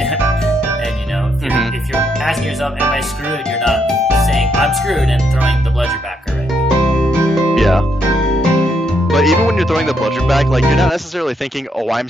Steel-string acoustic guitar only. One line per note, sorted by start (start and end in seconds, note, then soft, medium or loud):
0.00 0.20 F5 medium
0.20 0.41 E5 loud
0.42 0.63 D#5 loud
0.63 0.84 D5 medium
0.85 1.25 C5 medium
1.93 2.15 E5 loud
2.15 2.36 C5 loud
2.37 2.50 D5 loud
2.80 3.02 A5 medium
3.02 3.24 F#5 medium
3.24 3.45 G5 loud
3.45 3.66 F5 medium
3.67 3.88 E5 medium
3.89 4.10 G5 loud
4.11 4.32 A5 loud
4.33 4.53 F5 loud
4.54 4.76 G5 loud
4.76 4.97 F5 medium
4.97 5.19 E5 medium
5.19 5.32 C5 medium
6.28 7.10 C3 medium
6.70 6.92 E3 medium
6.70 6.92 G3 medium
6.70 6.92 C4 medium
6.70 6.91 E4 loud
6.92 7.14 C4 soft
6.92 7.13 E4 medium
7.13 7.55 E3 medium
7.13 7.56 G3 medium
7.13 7.56 C4 medium
7.13 7.56 E4 medium
7.58 8.41 G2 medium
8.01 8.22 E3 medium
8.01 8.23 G3 medium
8.01 8.23 C4 medium
8.01 8.21 E4 medium
8.22 8.44 C4 soft
8.22 8.44 E4 medium
8.44 8.66 E3 medium
8.44 8.66 G3 medium
8.44 8.66 C4 loud
8.44 8.65 E4 medium
8.66 8.88 C4 soft
8.66 8.87 E4 medium
8.88 9.71 F2 medium
9.32 9.73 A2 medium
9.75 10.17 B2 medium
10.19 10.90 C3 medium
10.62 10.83 E3 medium
10.62 10.84 G3 medium
10.62 10.84 C4 medium
10.62 10.83 E4 loud
10.84 10.90 C4 soft
10.84 10.90 E4 medium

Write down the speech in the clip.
and you know, if you're, Mhm. if you're asking yourself, "Am I screwed?" You're not saying "I'm screwed" and throwing the bludger back already. Yeah. But even when you're throwing the bludger back, like you're not necessarily thinking, "Oh, I'm